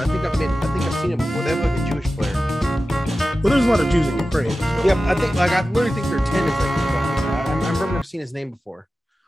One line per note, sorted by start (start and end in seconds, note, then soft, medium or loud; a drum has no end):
0.05 0.31 A#1 medium
0.05 0.23 D#3 medium
0.05 0.38 D#3 medium
0.05 0.38 D#4 medium
0.05 muted clean electric guitar stroke soft
0.05 kick medium
0.05 closed hi-hat medium
0.05 high conga medium
0.05 shekere soft
0.22 muted clean electric guitar stroke soft
0.34 0.60 A#1 loud
0.34 0.64 C#3 medium
0.34 0.52 F3 medium
0.34 0.52 G#3 medium
0.34 0.52 C#4 medium
0.34 0.63 C#4 medium
0.34 0.52 F4 medium
0.34 kick medium
0.34 closed hi-hat medium
0.34 low conga medium
0.34 shekere medium
0.49 kick medium
0.62 0.76 A#1 medium
0.62 0.90 C#3 medium
0.62 0.72 D#3 medium
0.62 0.90 C#4 medium
0.62 muted clean electric guitar stroke soft
0.62 closed hi-hat soft
0.62 high conga medium
0.62 shekere soft
0.77 0.89 F2 medium
0.77 0.86 C#3 medium
0.77 0.91 C#4 soft
0.77 0.91 F4 medium
0.77 snare medium
0.77 closed hi-hat soft
0.91 1.09 D#3 medium
0.91 1.05 D#3 medium
0.91 1.05 D#4 medium
0.91 muted clean electric guitar stroke soft
0.91 closed hi-hat medium
0.91 shekere medium
1.06 1.32 A#2 medium
1.06 muted clean electric guitar stroke soft
1.19 2.02 F3 medium
1.19 1.34 G#3 medium
1.19 1.34 C#4 medium
1.19 2.01 F4 medium
1.19 1.34 F4 medium
1.19 open hi-hat medium
1.19 high conga medium
1.19 low conga medium
1.19 shekere soft
1.35 1.53 C#3 medium
1.35 muted clean electric guitar stroke soft
1.48 1.63 G#3 medium
1.48 1.63 C#4 medium
1.48 1.63 F4 medium
1.48 closed hi-hat medium
1.48 shekere medium
1.64 2.01 A#1 medium
1.64 muted clean electric guitar stroke soft
1.64 kick medium
1.77 1.95 D#3 medium
1.77 1.92 G#3 medium
1.77 1.92 C#4 medium
1.77 1.91 F4 medium
1.77 closed hi-hat medium
1.77 shekere soft
1.91 muted clean electric guitar stroke soft
1.91 high conga medium
2.05 2.15 C#3 medium
2.05 muted fingered electric bass stroke soft
2.05 kick medium
2.05 closed hi-hat medium
2.05 shekere medium
2.20 2.32 A#1 medium
2.20 2.38 F3 medium
2.20 snare medium
2.20 high conga medium
2.33 2.47 C#2 loud
2.33 2.60 D#3 medium
2.33 2.60 D#4 medium
2.33 muted clean electric guitar stroke soft
2.33 closed hi-hat soft
2.33 shekere soft
2.49 2.61 A#2 medium
2.49 2.57 D#3 medium
2.49 muted clean electric guitar stroke soft
2.49 closed hi-hat medium
2.61 2.87 A#2 loud
2.61 2.76 C#3 medium
2.61 2.80 F3 medium
2.61 2.80 C#4 medium
2.61 2.76 C#4 medium
2.61 2.80 F4 medium
2.61 muted clean electric guitar stroke medium
2.61 kick medium
2.61 closed hi-hat medium
2.61 low conga medium
2.61 shekere medium
2.77 kick medium
2.90 3.04 A#1 medium
2.90 3.04 C#3 medium
2.90 3.00 D#3 medium
2.90 3.04 C#4 medium
2.90 muted clean electric guitar stroke soft
2.90 closed hi-hat soft
2.90 high conga medium
2.90 shekere soft
3.05 3.17 A#2 medium
3.05 3.24 F3 medium
3.05 3.17 C#4 soft
3.05 3.17 F4 medium
3.05 snare medium
3.05 closed hi-hat medium
3.18 3.33 D#3 medium
3.18 3.32 D#4 loud
3.18 muted clean electric guitar stroke soft
3.18 closed hi-hat medium
3.18 shekere medium
3.33 3.84 G#1 medium
3.33 3.42 D#3 medium
3.33 muted clean electric guitar stroke soft
3.46 3.57 C#3 medium
3.46 4.29 F3 medium
3.46 3.62 G#3 medium
3.46 3.62 C#4 medium
3.46 4.28 F4 loud
3.46 3.61 F4 medium
3.46 open hi-hat medium
3.46 high conga medium
3.46 low conga medium
3.46 shekere soft
3.62 muted clean electric guitar stroke soft
3.62 closed hi-hat medium
3.62 low conga medium
3.74 3.90 G#3 medium
3.74 3.90 C#4 medium
3.74 3.90 F4 medium
3.74 closed hi-hat medium
3.74 high conga medium
3.74 shekere medium
3.90 4.28 A#1 medium
3.90 4.09 D#3 medium
3.90 muted clean electric guitar stroke soft
3.90 kick medium
4.02 4.19 G#3 medium
4.02 4.19 C#4 medium
4.02 4.18 F4 medium
4.02 closed hi-hat medium
4.02 shekere soft
4.19 4.27 F3 medium
4.19 muted clean electric guitar stroke soft
4.19 high conga loud
4.31 4.46 A#2 medium
4.31 4.42 F3 medium
4.31 kick medium
4.31 closed hi-hat medium
4.31 shekere medium
4.47 4.56 C#3 medium
4.47 snare medium
4.47 high conga medium
4.60 4.86 A#1 medium
4.60 4.91 A#2 medium
4.60 4.78 D#3 medium
4.60 4.93 A#3 medium
4.60 muted clean electric guitar stroke soft
4.60 closed hi-hat medium
4.60 high conga medium
4.60 shekere soft
4.77 muted clean electric guitar stroke soft
4.77 snare soft
4.88 5.15 A#1 loud
4.88 5.18 G#2 medium
4.88 5.07 F3 medium
4.88 5.07 G#3 medium
4.88 5.19 G#3 medium
4.88 5.07 C#4 medium
4.88 5.08 F4 medium
4.88 kick medium
4.88 closed hi-hat medium
4.88 low conga medium
4.88 shekere medium
5.04 kick medium
5.17 5.32 A#1 medium
5.17 5.32 G#2 medium
5.17 5.27 D#3 medium
5.17 5.32 G#3 medium
5.17 muted clean electric guitar stroke soft
5.17 closed hi-hat medium
5.17 high conga medium
5.17 shekere soft
5.33 5.45 F2 medium
5.33 5.41 C#3 medium
5.33 5.46 C#4 soft
5.33 5.46 F4 medium
5.33 snare medium
5.33 closed hi-hat medium
5.46 5.61 A#2 medium
5.46 5.64 D#3 medium
5.46 5.60 A#3 loud
5.46 muted clean electric guitar stroke soft
5.46 closed hi-hat medium
5.46 shekere medium
5.61 5.87 A#2 medium
5.61 muted clean electric guitar stroke soft
5.74 8.02 C#3 loud
5.74 5.90 G#3 medium
5.74 5.89 C#4 medium
5.74 8.02 C#4 loud
5.74 5.89 F4 medium
5.74 open hi-hat medium
5.74 high conga medium
5.74 low conga medium
5.74 shekere soft
5.90 6.08 C#3 medium
5.90 muted clean electric guitar stroke soft
5.90 low conga medium
6.03 6.18 G#3 medium
6.03 6.18 C#4 medium
6.03 6.18 F4 medium
6.03 closed hi-hat medium
6.03 high conga medium
6.03 shekere medium
6.18 6.56 A#1 medium
6.18 muted clean electric guitar stroke soft
6.18 kick medium
6.31 6.50 D#3 medium
6.31 6.47 G#3 medium
6.31 6.58 G#3 medium
6.31 6.47 C#4 medium
6.31 6.46 F4 medium
6.31 snare soft
6.31 closed hi-hat medium
6.31 shekere soft
6.47 muted clean electric guitar stroke soft
6.47 snare soft
6.47 high conga medium
6.60 6.70 C#3 medium
6.60 6.88 F3 medium
6.60 muted fingered electric bass stroke soft
6.60 kick medium
6.60 snare soft
6.60 closed hi-hat medium
6.60 shekere medium
6.76 6.88 A#1 medium
6.76 6.94 F3 medium
6.76 snare medium
6.76 high conga medium
6.88 7.03 C#2 medium
6.88 7.02 F3 medium
6.88 muted clean electric guitar stroke soft
6.88 closed hi-hat soft
6.88 high conga medium
6.88 shekere soft
7.04 7.16 A#2 medium
7.04 7.13 D#3 medium
7.04 muted clean electric guitar stroke medium
7.04 closed hi-hat medium
7.17 7.43 A#2 loud
7.17 7.36 F3 medium
7.17 7.35 G#3 medium
7.17 7.31 G#3 loud
7.17 7.35 C#4 medium
7.17 7.36 F4 loud
7.17 kick medium
7.17 closed hi-hat medium
7.17 low conga medium
7.17 shekere medium
7.32 kick medium
7.45 7.60 A#1 medium
7.45 7.56 D#3 medium
7.45 8.02 A#3 loud
7.45 muted clean electric guitar stroke soft
7.45 closed hi-hat soft
7.45 high conga medium
7.45 shekere soft
7.60 7.73 A#2 medium
7.60 7.80 F3 medium
7.60 7.74 C#4 soft
7.60 7.74 F4 medium
7.60 snare medium
7.60 closed hi-hat soft
7.74 closed hi-hat medium
7.74 shekere medium
7.90 8.02 G#1 medium
7.90 7.98 F3 medium
7.90 muted clean electric guitar stroke soft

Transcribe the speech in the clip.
I think I've made. I think I've seen it before. They have like a Jewish player. Well, there's a lot of Jews in Ukraine. So yeah, I think like I literally think their ten is like a guy like that. I, I remember seeing his name before.